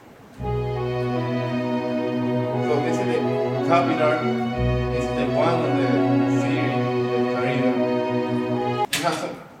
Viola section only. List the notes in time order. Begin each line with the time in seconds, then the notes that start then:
0.44 B3
2.54 B3
3.56 C#4
3.90 B3
4.23 A#3
4.57 B3
5.62 C#4
6.70 B3
7.79 B3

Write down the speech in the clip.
so this is the capital. It's the one on the series in the Caribbean. It has some